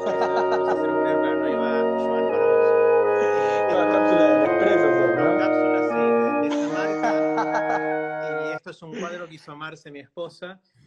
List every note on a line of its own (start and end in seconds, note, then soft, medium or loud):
0.00 2.32 F#2 soft
0.00 0.76 F#4 medium
0.00 0.72 A#4 soft
0.00 0.72 D#5 soft
0.00 0.72 A#5 soft
0.74 1.52 D#4 medium
0.74 1.50 A#4 soft
0.74 1.50 D#5 soft
0.74 1.49 A#5 soft
1.50 2.28 A#3 medium
1.50 2.28 A#4 soft
1.50 2.29 D#5 soft
1.50 2.31 A#5 soft
2.29 4.46 G#2 medium
2.29 3.05 A#4 medium
2.29 3.03 B4 soft
2.29 3.03 D#5 soft
2.29 3.04 G#5 medium
3.03 3.75 G#4 medium
3.03 3.74 B4 medium
3.03 3.74 D#5 medium
3.03 3.74 G#5 medium
3.74 4.47 D#4 medium
3.74 4.48 B4 medium
3.74 4.45 D#5 medium
3.74 4.47 G#5 medium
4.45 5.16 A2 medium
4.45 5.18 F4 medium
4.45 5.19 C5 soft
4.45 5.15 D#5 medium
4.45 4.92 F#5 medium
5.15 6.37 A#2 medium
5.15 5.90 D#4 medium
5.15 5.91 A#4 medium
5.15 5.92 D#5 medium
5.15 5.88 F#5 soft
5.89 6.30 A#3 medium
5.89 6.41 A#4 soft
5.89 6.42 D5 soft
5.89 6.40 G#5 soft
6.28 6.70 D4 medium
6.68 8.58 D#3 soft
6.68 8.30 D#4 soft
6.68 8.58 A#4 soft
6.68 7.38 D#5 soft
6.68 8.58 F#5 soft
7.51 7.93 G#5 soft
7.92 8.33 F#5 soft
8.32 8.58 F5 soft